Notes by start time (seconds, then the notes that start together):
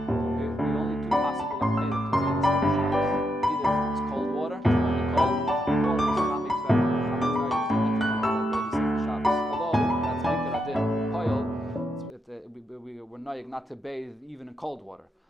Already playing: D5 F#5 A5
0.08 D#1 D#2
0.58 D2 D3
1.11 F#3 C4 D4 D5 F#5 B5
1.39 A5
1.51 B5
1.61 A1 A2 C6
1.77 E6
1.92 D6
2.12 F#1 F#2 C6
2.27 A5
2.43 D5 G5 B5
2.62 G1 G2
2.79 A5
2.92 B4 D5 G5
3.12 G3 B3 D4
3.43 B5
3.64 D2 D3 D5 G5 B5
4.15 G3 B3 D4
4.65 E1 E2
5.16 G3 C#4 E4 E5 G5 B5
5.48 D5 F#5 A5
5.67 D2 D3
5.84 C#6
5.99 D6
6.08 B5
6.17 F#3 D4 F#4 C#6
6.50 B5
6.69 E1 E2
7.21 B3 D4 G#4 D6
7.35 B5
7.51 G5 A5 C#6
7.70 A1 A2
8.01 F#6
8.23 A3 E4 G4 A5 C#6 E6
8.53 C#6
8.73 D2 D3
9.24 A3 D4 F#4 D5 F#5 B5
9.53 A5
9.73 E1 E2 G#5
9.90 B5
10.03 A5
10.24 E3 D4 E4 D5 E5 G#5
10.54 F#5
10.74 A1 A2 A4 C#5 E5
11.26 E1 E2
11.76 E3 C#4 E4